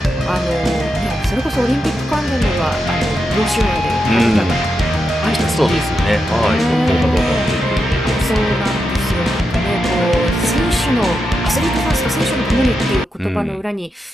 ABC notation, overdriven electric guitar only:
X:1
M:4/4
L:1/8
Q:1/4=202
K:Cm
V:1 name="Overdriven electric guitar"
c e2 f f e f g- | g4- g z d2 | c e2 f f e f a- | a4- a z f2 |
e g e f g4- | g6 z2 | e3 c B2 B G- | G z6 z |
f3 c B2 B F- | F z4 b2 f | c B c G c z2 B |]